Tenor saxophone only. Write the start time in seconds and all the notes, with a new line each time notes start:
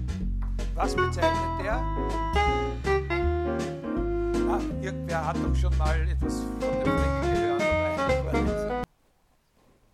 0.98 F#4
1.22 E4
1.60 C#4
1.74 E4
2.13 E4
2.36 G#4
2.87 G4
3.10 F4
6.62 C4
6.87 C#4
7.23 F4
7.60 D#4
7.98 C#4
8.09 C4
8.34 A#3
8.47 G#3
8.70 B3